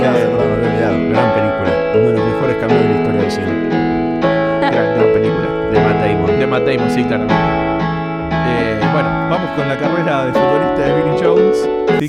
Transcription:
Already playing: upright bass E1, steel-string acoustic guitar E2 B2 E3 G#3 B3 E4, kalimba B4
0.13 steel-string acoustic guitar E3 G#3 B3 E4, kalimba B4
0.38 steel-string acoustic guitar E3 G#3 B3 E4, kalimba G#4
0.63 steel-string acoustic guitar E3 G#3 B3 E4, kalimba E4
0.89 steel-string acoustic guitar E3 G#3 B3 E4
1.14 upright bass A1, steel-string acoustic guitar A2 E3 A3 C#4 E4, kalimba C#5
1.65 upright bass G#1, steel-string acoustic guitar E3 A3 C#4 E4, kalimba B4
1.94 kalimba A4
2.16 upright bass F#1, steel-string acoustic guitar E3 A3 C#4 E4
2.42 steel-string acoustic guitar A3 C#4 E4
2.68 upright bass E1, steel-string acoustic guitar E2 B2 E3 G#3 B3 E4, kalimba G#4
3.19 steel-string acoustic guitar E3 G#3 B3 E4, kalimba F#4
3.45 steel-string acoustic guitar E3 G#3 B3 E4, kalimba E4
3.64 kalimba F#4
3.70 steel-string acoustic guitar E3 G#3 B3 E4, kalimba E4
4.21 upright bass A1, steel-string acoustic guitar A2 E3 A3 C#4 E4, kalimba C#5
4.72 steel-string acoustic guitar E3 A3 C#4 E4, kalimba B4
4.98 steel-string acoustic guitar A3 C#4 E4, kalimba A4
5.23 steel-string acoustic guitar E3 A3 C#4 E4
5.75 upright bass E1, steel-string acoustic guitar E2 B2 E3 G#3 B3 E4, kalimba G#4
6.26 steel-string acoustic guitar E3 G#3 B3 E4, kalimba G#4
6.55 kalimba B4
6.77 steel-string acoustic guitar E3 G#3 B3 E4
7.29 upright bass A1, steel-string acoustic guitar A2 E3 A3 C#4 E4
7.79 steel-string acoustic guitar E3 A3 C#4 E4
8.31 steel-string acoustic guitar E3 A3 C#4 E4
8.57 steel-string acoustic guitar A3 C#4 E4
8.81 upright bass E2, steel-string acoustic guitar A2 E3 A3 C#4 E4
9.32 steel-string acoustic guitar E3 A3 C#4 E4
9.58 steel-string acoustic guitar A3 C#4 E4
9.83 steel-string acoustic guitar E3 A3 C#4 E4, kalimba E4
10.34 upright bass D2, steel-string acoustic guitar D3 A3 D4 F#4, kalimba C#5
10.85 steel-string acoustic guitar D3 A3 D4 F#4, kalimba B4
11.12 steel-string acoustic guitar A3 D4 F#4
11.25 kalimba A4
11.36 steel-string acoustic guitar D3 A3 D4 F#4, kalimba A4
11.62 steel-string acoustic guitar A3 D4 F#4
11.87 steel-string acoustic guitar E2 B2 E3 G#3 B3 G#4, upright bass E2, kalimba G#4

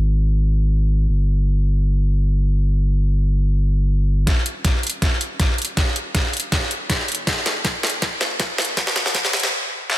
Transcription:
Already playing: sub bass G#1
1.08 sub bass G1
4.27 sub bass D#1, kick, snare, closed hi-hat
4.46 closed hi-hat
4.65 kick, snare, closed hi-hat
4.83 closed hi-hat
4.87 closed hi-hat
4.90 closed hi-hat
5.02 kick, snare, closed hi-hat
5.21 closed hi-hat
5.40 kick, snare, closed hi-hat
5.58 closed hi-hat
5.62 closed hi-hat
5.65 closed hi-hat
5.77 kick, snare, closed hi-hat
5.96 closed hi-hat
6.15 kick, snare, closed hi-hat
6.33 closed hi-hat
6.37 closed hi-hat
6.40 closed hi-hat
6.52 kick, snare, closed hi-hat
6.71 closed hi-hat
6.90 kick, snare, closed hi-hat
7.08 sub bass F#1, closed hi-hat
7.12 closed hi-hat
7.15 closed hi-hat
7.27 kick, snare, closed hi-hat
7.46 snare, closed hi-hat
7.65 kick, snare, closed hi-hat
7.83 snare, closed hi-hat
7.87 closed hi-hat
7.90 closed hi-hat
8.02 kick, snare, closed hi-hat
8.21 snare, closed hi-hat
8.40 kick, snare, closed hi-hat
8.58 snare, closed hi-hat
8.62 closed hi-hat
8.65 closed hi-hat
8.77 kick, snare, closed hi-hat
8.87 snare
8.96 snare, closed hi-hat
9.06 snare
9.15 kick, snare, closed hi-hat
9.25 snare
9.33 snare, closed hi-hat
9.37 closed hi-hat
9.40 snare, closed hi-hat
9.90 snare

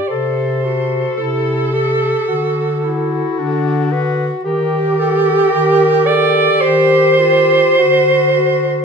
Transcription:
Already playing: clarinet G4
0.08 bass clarinet C3, tenor saxophone A4, clarinet A4, alto saxophone C5
0.64 clarinet F#4, tenor saxophone A4
1.17 bass clarinet C3, clarinet E4, alto saxophone A4
1.73 clarinet G4, tenor saxophone A4
2.27 bass clarinet D3, tenor saxophone F#4, clarinet F#4
2.83 clarinet E4, tenor saxophone F#4
3.37 bass clarinet D3, clarinet D4
3.91 tenor saxophone F#4, clarinet B4
4.44 bass clarinet D#3, tenor saxophone G4, alto saxophone G4, clarinet A#4
4.98 tenor saxophone G4, clarinet A4
5.51 bass clarinet D#3, clarinet A#4
6.07 tenor saxophone G4, clarinet A4, alto saxophone D5
6.61 bass clarinet D#3, clarinet G4, tenor saxophone G4, alto saxophone C5
7.19 clarinet F4, tenor saxophone G4
7.78 bass clarinet D3, tenor saxophone F#4, clarinet F#4
8.38 tenor saxophone F#4

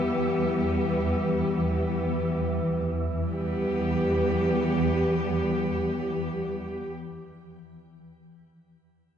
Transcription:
Already playing: synth drone E2 E3, cello section E3 G3 B3 G4, synth texture E5
2.88 synth drone E2 E3, cello section E3
3.05 cello section G3
3.18 cello section B3
3.32 cello section G4

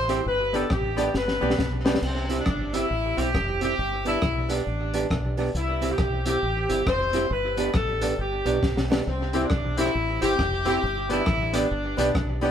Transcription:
Already playing: fingered electric bass A1, horn section C5
0.08 hollow-body jazz guitar C4 E4 G4, upright piano C4 E4 G4, closed hi-hat
0.26 fingered electric bass G1, horn section B4
0.53 upright piano B3 D4 G4, hollow-body jazz guitar B3 D4 G4, horn section A4, closed hi-hat
0.70 fingered electric bass A1, horn section G4, kick, cross-stick
0.97 upright piano B3 D4 G4, hollow-body jazz guitar B3 D4 G4, closed hi-hat
1.14 fingered electric bass G1, horn section B4, snare
1.28 snare
1.41 fingered electric bass B1, upright piano B3 D4 G4, hollow-body jazz guitar B3 D4 G4
1.50 snare
1.59 fingered electric bass B1, kick, snare
1.84 upright piano B3 D4 G4, hollow-body jazz guitar B3 D4 G4, snare
1.94 snare
2.02 fingered electric bass C2, horn section C4, crash
2.29 hollow-body jazz guitar C4 E4 G4, closed hi-hat
2.38 horn section D4
2.46 fingered electric bass G1, kick, cross-stick
2.73 hollow-body jazz guitar C4 E4 G4, horn section E4, closed hi-hat
2.91 fingered electric bass A1
3.17 fingered electric bass B1, hollow-body jazz guitar C4 E4 G4, horn section G4, closed hi-hat
3.34 fingered electric bass F1, kick, cross-stick
3.61 hollow-body jazz guitar C4 E4 G4, horn section G4, closed hi-hat
3.79 fingered electric bass G1
4.05 hollow-body jazz guitar B3 D4 G4, horn section E4, closed hi-hat
4.22 fingered electric bass B1, kick, cross-stick
4.49 hollow-body jazz guitar B3 D4 G4, horn section D4, closed hi-hat
4.67 fingered electric bass A1
4.94 hollow-body jazz guitar B3 D4 G4, closed hi-hat
5.11 fingered electric bass B1, kick, cross-stick
5.37 hollow-body jazz guitar B3 D4 G4, open hi-hat
5.55 fingered electric bass C2, horn section E4, hi-hat pedal
5.81 hollow-body jazz guitar C4 E4 G4, closed hi-hat
5.91 horn section G4
5.98 fingered electric bass B1, kick, cross-stick
6.26 hollow-body jazz guitar C4 E4 G4, horn section G4, closed hi-hat
6.43 fingered electric bass A1
6.69 fingered electric bass G1, hollow-body jazz guitar C4 E4 G4, closed hi-hat
6.87 fingered electric bass F1, horn section C5, kick, cross-stick
7.13 hollow-body jazz guitar C4 E4 G4, closed hi-hat
7.30 fingered electric bass G1, horn section B4
7.57 hollow-body jazz guitar B3 D4 G4, closed hi-hat
7.74 fingered electric bass A1, horn section A4, kick, cross-stick
8.01 hollow-body jazz guitar B3 D4 G4, closed hi-hat
8.19 fingered electric bass G1, horn section G4
8.45 fingered electric bass B1, hollow-body jazz guitar B3 D4 G4, closed hi-hat
8.63 fingered electric bass B1, kick, snare
8.77 snare
8.90 hollow-body jazz guitar B3 D4 G4, snare
9.07 fingered electric bass C2, horn section C4
9.33 upright piano C4 E4 G4, hollow-body jazz guitar C4 E4 G4, closed hi-hat
9.43 horn section D4
9.50 fingered electric bass B1, kick, cross-stick
9.77 upright piano C4 E4 G4, hollow-body jazz guitar C4 E4 G4, horn section E4, closed hi-hat
9.86 cross-stick
9.95 fingered electric bass A1
10.21 fingered electric bass G1, hollow-body jazz guitar C4 E4 G4, upright piano C4 E4 G4, horn section G4, closed hi-hat
10.39 fingered electric bass F1, kick, cross-stick
10.65 upright piano C4 E4 G4, hollow-body jazz guitar C4 E4 G4, horn section G4, closed hi-hat
10.83 fingered electric bass G1
11.09 upright piano B3 D4 G4, hollow-body jazz guitar B3 D4 G4, horn section E4, closed hi-hat
11.26 fingered electric bass A1, kick, cross-stick
11.53 upright piano B3 D4 G4, hollow-body jazz guitar B3 D4 G4, horn section D4, closed hi-hat
11.71 fingered electric bass G1
11.97 fingered electric bass B1, hollow-body jazz guitar B3 D4 G4, upright piano B3 D4 G4, closed hi-hat
12.15 fingered electric bass B1, kick, cross-stick
12.41 upright piano B3 D4 G4, hollow-body jazz guitar B3 D4 G4, open hi-hat

